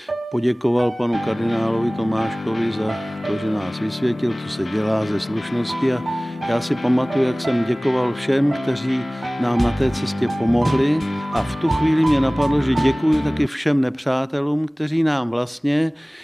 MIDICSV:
0, 0, Header, 1, 5, 480
1, 0, Start_track
1, 0, Key_signature, 1, "major"
1, 0, Tempo, 705882
1, 773, Time_signature, 6, 3, 24, 8
1, 9155, End_track
2, 0, Start_track
2, 0, Title_t, "Upright piano"
2, 0, Program_c, 0, 0
2, 58, Note_on_c, 0, 74, 79
2, 508, Note_off_c, 0, 74, 0
2, 537, Note_on_c, 0, 78, 78
2, 768, Note_on_c, 0, 79, 81
2, 782, Note_off_c, 0, 78, 0
2, 1470, Note_off_c, 0, 79, 0
2, 1481, Note_on_c, 0, 79, 79
2, 1963, Note_on_c, 0, 76, 72
2, 1981, Note_off_c, 0, 79, 0
2, 2201, Note_on_c, 0, 74, 60
2, 2215, Note_off_c, 0, 76, 0
2, 3139, Note_off_c, 0, 74, 0
2, 3871, Note_on_c, 0, 83, 81
2, 4119, Note_on_c, 0, 81, 76
2, 4129, Note_off_c, 0, 83, 0
2, 4348, Note_off_c, 0, 81, 0
2, 4360, Note_on_c, 0, 79, 73
2, 4828, Note_on_c, 0, 74, 63
2, 4860, Note_off_c, 0, 79, 0
2, 5062, Note_off_c, 0, 74, 0
2, 5063, Note_on_c, 0, 76, 71
2, 5589, Note_off_c, 0, 76, 0
2, 5787, Note_on_c, 0, 76, 67
2, 6273, Note_on_c, 0, 78, 77
2, 6293, Note_off_c, 0, 76, 0
2, 6497, Note_on_c, 0, 79, 70
2, 6529, Note_off_c, 0, 78, 0
2, 6976, Note_off_c, 0, 79, 0
2, 6987, Note_on_c, 0, 79, 77
2, 7218, Note_on_c, 0, 83, 93
2, 7220, Note_off_c, 0, 79, 0
2, 7702, Note_on_c, 0, 86, 77
2, 7728, Note_off_c, 0, 83, 0
2, 7938, Note_off_c, 0, 86, 0
2, 7943, Note_on_c, 0, 81, 86
2, 8178, Note_off_c, 0, 81, 0
2, 8184, Note_on_c, 0, 83, 97
2, 8420, Note_on_c, 0, 81, 77
2, 8444, Note_off_c, 0, 83, 0
2, 8656, Note_off_c, 0, 81, 0
2, 8671, Note_on_c, 0, 81, 83
2, 9155, Note_off_c, 0, 81, 0
2, 9155, End_track
3, 0, Start_track
3, 0, Title_t, "Clean electric guitar"
3, 0, Program_c, 1, 27
3, 770, Note_on_c, 1, 43, 79
3, 773, Note_on_c, 1, 50, 81
3, 777, Note_on_c, 1, 55, 75
3, 779, Note_on_c, 1, 59, 87
3, 782, Note_on_c, 1, 62, 86
3, 1000, Note_off_c, 1, 43, 0
3, 1003, Note_off_c, 1, 50, 0
3, 1006, Note_off_c, 1, 55, 0
3, 1008, Note_off_c, 1, 59, 0
3, 1008, Note_on_c, 1, 43, 72
3, 1011, Note_on_c, 1, 50, 69
3, 1015, Note_on_c, 1, 55, 70
3, 1016, Note_off_c, 1, 62, 0
3, 1016, Note_on_c, 1, 59, 71
3, 1019, Note_on_c, 1, 62, 69
3, 1485, Note_off_c, 1, 43, 0
3, 1490, Note_off_c, 1, 50, 0
3, 1492, Note_off_c, 1, 55, 0
3, 1493, Note_off_c, 1, 59, 0
3, 1493, Note_on_c, 1, 43, 78
3, 1497, Note_off_c, 1, 62, 0
3, 1498, Note_on_c, 1, 50, 77
3, 1500, Note_on_c, 1, 55, 80
3, 1501, Note_on_c, 1, 59, 84
3, 1505, Note_on_c, 1, 62, 83
3, 1718, Note_off_c, 1, 43, 0
3, 1722, Note_off_c, 1, 50, 0
3, 1724, Note_off_c, 1, 55, 0
3, 1726, Note_off_c, 1, 59, 0
3, 1726, Note_on_c, 1, 43, 65
3, 1728, Note_off_c, 1, 62, 0
3, 1730, Note_on_c, 1, 50, 66
3, 1732, Note_on_c, 1, 55, 74
3, 1734, Note_on_c, 1, 59, 74
3, 1736, Note_on_c, 1, 62, 80
3, 1961, Note_off_c, 1, 43, 0
3, 1964, Note_off_c, 1, 50, 0
3, 1967, Note_off_c, 1, 55, 0
3, 1969, Note_off_c, 1, 59, 0
3, 1969, Note_on_c, 1, 43, 69
3, 1971, Note_off_c, 1, 62, 0
3, 1972, Note_on_c, 1, 50, 73
3, 1975, Note_on_c, 1, 55, 84
3, 1977, Note_on_c, 1, 59, 85
3, 1979, Note_on_c, 1, 62, 80
3, 2196, Note_off_c, 1, 43, 0
3, 2196, Note_off_c, 1, 50, 0
3, 2200, Note_off_c, 1, 55, 0
3, 2201, Note_off_c, 1, 59, 0
3, 2201, Note_off_c, 1, 62, 0
3, 2204, Note_on_c, 1, 50, 72
3, 2209, Note_on_c, 1, 54, 83
3, 2210, Note_on_c, 1, 57, 87
3, 2213, Note_on_c, 1, 62, 86
3, 2439, Note_off_c, 1, 50, 0
3, 2441, Note_off_c, 1, 54, 0
3, 2446, Note_off_c, 1, 57, 0
3, 2446, Note_off_c, 1, 62, 0
3, 2447, Note_on_c, 1, 50, 65
3, 2450, Note_on_c, 1, 54, 71
3, 2454, Note_on_c, 1, 57, 71
3, 2454, Note_on_c, 1, 62, 77
3, 2916, Note_off_c, 1, 50, 0
3, 2921, Note_off_c, 1, 54, 0
3, 2922, Note_off_c, 1, 57, 0
3, 2924, Note_off_c, 1, 62, 0
3, 2924, Note_on_c, 1, 50, 76
3, 2929, Note_on_c, 1, 54, 74
3, 2930, Note_on_c, 1, 57, 86
3, 2933, Note_on_c, 1, 62, 79
3, 3155, Note_off_c, 1, 50, 0
3, 3159, Note_off_c, 1, 54, 0
3, 3161, Note_off_c, 1, 57, 0
3, 3163, Note_on_c, 1, 50, 66
3, 3164, Note_off_c, 1, 62, 0
3, 3167, Note_on_c, 1, 54, 70
3, 3169, Note_on_c, 1, 57, 64
3, 3172, Note_on_c, 1, 62, 71
3, 3397, Note_off_c, 1, 50, 0
3, 3402, Note_off_c, 1, 54, 0
3, 3404, Note_off_c, 1, 62, 0
3, 3405, Note_off_c, 1, 57, 0
3, 3405, Note_on_c, 1, 50, 74
3, 3410, Note_on_c, 1, 54, 81
3, 3412, Note_on_c, 1, 62, 81
3, 3414, Note_on_c, 1, 57, 69
3, 3634, Note_off_c, 1, 50, 0
3, 3637, Note_off_c, 1, 54, 0
3, 3638, Note_off_c, 1, 57, 0
3, 3638, Note_off_c, 1, 62, 0
3, 3645, Note_on_c, 1, 52, 82
3, 3649, Note_on_c, 1, 55, 82
3, 3650, Note_on_c, 1, 59, 88
3, 3654, Note_on_c, 1, 64, 93
3, 3880, Note_off_c, 1, 52, 0
3, 3882, Note_off_c, 1, 59, 0
3, 3883, Note_off_c, 1, 55, 0
3, 3883, Note_on_c, 1, 52, 71
3, 3885, Note_on_c, 1, 55, 69
3, 3890, Note_off_c, 1, 64, 0
3, 3890, Note_on_c, 1, 59, 74
3, 3892, Note_on_c, 1, 64, 75
3, 4358, Note_off_c, 1, 52, 0
3, 4364, Note_off_c, 1, 59, 0
3, 4365, Note_off_c, 1, 55, 0
3, 4366, Note_off_c, 1, 64, 0
3, 4366, Note_on_c, 1, 52, 78
3, 4368, Note_on_c, 1, 55, 81
3, 4372, Note_on_c, 1, 59, 71
3, 4374, Note_on_c, 1, 64, 79
3, 4594, Note_off_c, 1, 52, 0
3, 4601, Note_off_c, 1, 55, 0
3, 4601, Note_off_c, 1, 59, 0
3, 4602, Note_on_c, 1, 52, 71
3, 4604, Note_off_c, 1, 64, 0
3, 4604, Note_on_c, 1, 55, 71
3, 4609, Note_on_c, 1, 59, 73
3, 4612, Note_on_c, 1, 64, 74
3, 4831, Note_off_c, 1, 52, 0
3, 4837, Note_off_c, 1, 59, 0
3, 4839, Note_off_c, 1, 64, 0
3, 4839, Note_on_c, 1, 52, 81
3, 4840, Note_off_c, 1, 55, 0
3, 4842, Note_on_c, 1, 55, 82
3, 4845, Note_on_c, 1, 59, 88
3, 4847, Note_on_c, 1, 64, 86
3, 5071, Note_off_c, 1, 52, 0
3, 5074, Note_off_c, 1, 59, 0
3, 5075, Note_off_c, 1, 64, 0
3, 5082, Note_off_c, 1, 55, 0
3, 5082, Note_on_c, 1, 48, 75
3, 5085, Note_on_c, 1, 55, 75
3, 5088, Note_on_c, 1, 60, 81
3, 5091, Note_on_c, 1, 64, 90
3, 5312, Note_off_c, 1, 48, 0
3, 5319, Note_off_c, 1, 60, 0
3, 5320, Note_on_c, 1, 48, 74
3, 5322, Note_off_c, 1, 55, 0
3, 5322, Note_off_c, 1, 64, 0
3, 5325, Note_on_c, 1, 55, 79
3, 5327, Note_on_c, 1, 60, 77
3, 5331, Note_on_c, 1, 64, 82
3, 5794, Note_off_c, 1, 48, 0
3, 5797, Note_off_c, 1, 55, 0
3, 5801, Note_off_c, 1, 60, 0
3, 5802, Note_off_c, 1, 64, 0
3, 5802, Note_on_c, 1, 48, 75
3, 5806, Note_on_c, 1, 55, 76
3, 5809, Note_on_c, 1, 60, 78
3, 5810, Note_on_c, 1, 64, 80
3, 6034, Note_off_c, 1, 48, 0
3, 6038, Note_off_c, 1, 55, 0
3, 6041, Note_off_c, 1, 60, 0
3, 6042, Note_on_c, 1, 48, 66
3, 6044, Note_off_c, 1, 64, 0
3, 6046, Note_on_c, 1, 55, 72
3, 6049, Note_on_c, 1, 60, 68
3, 6052, Note_on_c, 1, 64, 77
3, 6275, Note_off_c, 1, 48, 0
3, 6277, Note_off_c, 1, 55, 0
3, 6278, Note_off_c, 1, 60, 0
3, 6280, Note_off_c, 1, 64, 0
3, 6283, Note_on_c, 1, 48, 80
3, 6285, Note_on_c, 1, 55, 65
3, 6286, Note_on_c, 1, 60, 74
3, 6288, Note_on_c, 1, 64, 90
3, 6512, Note_off_c, 1, 48, 0
3, 6513, Note_off_c, 1, 55, 0
3, 6514, Note_off_c, 1, 60, 0
3, 6515, Note_off_c, 1, 64, 0
3, 6516, Note_on_c, 1, 43, 90
3, 6522, Note_on_c, 1, 50, 81
3, 6524, Note_on_c, 1, 55, 88
3, 6528, Note_on_c, 1, 59, 83
3, 6531, Note_on_c, 1, 62, 88
3, 6753, Note_off_c, 1, 43, 0
3, 6755, Note_off_c, 1, 50, 0
3, 6756, Note_off_c, 1, 55, 0
3, 6758, Note_off_c, 1, 59, 0
3, 6761, Note_on_c, 1, 43, 74
3, 6763, Note_on_c, 1, 50, 63
3, 6765, Note_off_c, 1, 62, 0
3, 6765, Note_on_c, 1, 55, 77
3, 6766, Note_on_c, 1, 59, 78
3, 6768, Note_on_c, 1, 62, 79
3, 7234, Note_off_c, 1, 43, 0
3, 7236, Note_off_c, 1, 50, 0
3, 7237, Note_off_c, 1, 55, 0
3, 7239, Note_off_c, 1, 59, 0
3, 7242, Note_off_c, 1, 62, 0
3, 7242, Note_on_c, 1, 43, 71
3, 7245, Note_on_c, 1, 50, 77
3, 7246, Note_on_c, 1, 55, 78
3, 7247, Note_on_c, 1, 59, 80
3, 7250, Note_on_c, 1, 62, 73
3, 7471, Note_off_c, 1, 43, 0
3, 7472, Note_off_c, 1, 50, 0
3, 7478, Note_off_c, 1, 55, 0
3, 7479, Note_off_c, 1, 59, 0
3, 7479, Note_on_c, 1, 43, 75
3, 7480, Note_on_c, 1, 50, 69
3, 7483, Note_off_c, 1, 62, 0
3, 7486, Note_on_c, 1, 55, 78
3, 7487, Note_on_c, 1, 59, 64
3, 7491, Note_on_c, 1, 62, 76
3, 7708, Note_off_c, 1, 43, 0
3, 7711, Note_off_c, 1, 50, 0
3, 7713, Note_off_c, 1, 55, 0
3, 7717, Note_on_c, 1, 43, 71
3, 7718, Note_off_c, 1, 59, 0
3, 7719, Note_off_c, 1, 62, 0
3, 7719, Note_on_c, 1, 50, 74
3, 7721, Note_on_c, 1, 55, 79
3, 7726, Note_on_c, 1, 59, 84
3, 7727, Note_on_c, 1, 62, 88
3, 7948, Note_off_c, 1, 43, 0
3, 7949, Note_off_c, 1, 50, 0
3, 7950, Note_off_c, 1, 55, 0
3, 7953, Note_off_c, 1, 59, 0
3, 7953, Note_off_c, 1, 62, 0
3, 7962, Note_on_c, 1, 50, 81
3, 7966, Note_on_c, 1, 54, 79
3, 7966, Note_on_c, 1, 57, 86
3, 7971, Note_on_c, 1, 62, 82
3, 8190, Note_off_c, 1, 50, 0
3, 8195, Note_off_c, 1, 54, 0
3, 8195, Note_off_c, 1, 57, 0
3, 8198, Note_on_c, 1, 50, 66
3, 8199, Note_off_c, 1, 62, 0
3, 8203, Note_on_c, 1, 54, 77
3, 8203, Note_on_c, 1, 57, 71
3, 8207, Note_on_c, 1, 62, 87
3, 8669, Note_off_c, 1, 50, 0
3, 8674, Note_off_c, 1, 54, 0
3, 8677, Note_on_c, 1, 50, 70
3, 8679, Note_off_c, 1, 57, 0
3, 8681, Note_off_c, 1, 62, 0
3, 8682, Note_on_c, 1, 54, 72
3, 8687, Note_on_c, 1, 57, 83
3, 8689, Note_on_c, 1, 62, 89
3, 8908, Note_off_c, 1, 50, 0
3, 8910, Note_off_c, 1, 54, 0
3, 8916, Note_off_c, 1, 57, 0
3, 8916, Note_on_c, 1, 50, 62
3, 8917, Note_off_c, 1, 62, 0
3, 8918, Note_on_c, 1, 54, 72
3, 8924, Note_on_c, 1, 57, 80
3, 8925, Note_on_c, 1, 62, 77
3, 9146, Note_off_c, 1, 50, 0
3, 9150, Note_off_c, 1, 54, 0
3, 9151, Note_off_c, 1, 57, 0
3, 9155, Note_off_c, 1, 62, 0
3, 9155, End_track
4, 0, Start_track
4, 0, Title_t, "Fingered electric bass"
4, 0, Program_c, 2, 33
4, 6525, Note_on_c, 2, 31, 80
4, 6739, Note_off_c, 2, 31, 0
4, 6772, Note_on_c, 2, 43, 72
4, 6982, Note_off_c, 2, 43, 0
4, 7127, Note_on_c, 2, 38, 72
4, 7339, Note_off_c, 2, 38, 0
4, 7490, Note_on_c, 2, 43, 78
4, 7596, Note_off_c, 2, 43, 0
4, 7730, Note_on_c, 2, 35, 74
4, 7835, Note_off_c, 2, 35, 0
4, 7962, Note_on_c, 2, 38, 91
4, 8071, Note_off_c, 2, 38, 0
4, 8208, Note_on_c, 2, 33, 79
4, 8568, Note_off_c, 2, 33, 0
4, 8568, Note_on_c, 2, 36, 77
4, 8779, Note_off_c, 2, 36, 0
4, 8928, Note_on_c, 2, 38, 80
4, 9139, Note_off_c, 2, 38, 0
4, 9155, End_track
5, 0, Start_track
5, 0, Title_t, "Drums"
5, 6525, Note_on_c, 9, 36, 87
5, 6525, Note_on_c, 9, 42, 71
5, 6593, Note_off_c, 9, 36, 0
5, 6593, Note_off_c, 9, 42, 0
5, 6763, Note_on_c, 9, 42, 52
5, 6831, Note_off_c, 9, 42, 0
5, 7003, Note_on_c, 9, 42, 49
5, 7071, Note_off_c, 9, 42, 0
5, 7243, Note_on_c, 9, 42, 78
5, 7249, Note_on_c, 9, 38, 94
5, 7311, Note_off_c, 9, 42, 0
5, 7317, Note_off_c, 9, 38, 0
5, 7483, Note_on_c, 9, 42, 49
5, 7551, Note_off_c, 9, 42, 0
5, 7724, Note_on_c, 9, 42, 53
5, 7792, Note_off_c, 9, 42, 0
5, 7963, Note_on_c, 9, 36, 83
5, 7963, Note_on_c, 9, 42, 68
5, 8031, Note_off_c, 9, 36, 0
5, 8031, Note_off_c, 9, 42, 0
5, 8203, Note_on_c, 9, 42, 53
5, 8271, Note_off_c, 9, 42, 0
5, 8443, Note_on_c, 9, 42, 48
5, 8511, Note_off_c, 9, 42, 0
5, 8681, Note_on_c, 9, 42, 69
5, 8687, Note_on_c, 9, 38, 94
5, 8749, Note_off_c, 9, 42, 0
5, 8755, Note_off_c, 9, 38, 0
5, 8924, Note_on_c, 9, 42, 51
5, 8992, Note_off_c, 9, 42, 0
5, 9155, End_track
0, 0, End_of_file